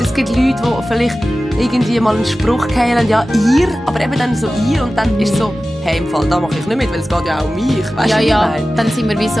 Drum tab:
HH |xxxoxxxo|xxxoxxxo|xxxoxxxx|xxxoxxxo|
SD |--o---o-|--o---o-|--o---o-|--o---o-|
BD |oo--oo--|oo--o---|oo--oo-o|oo--o---|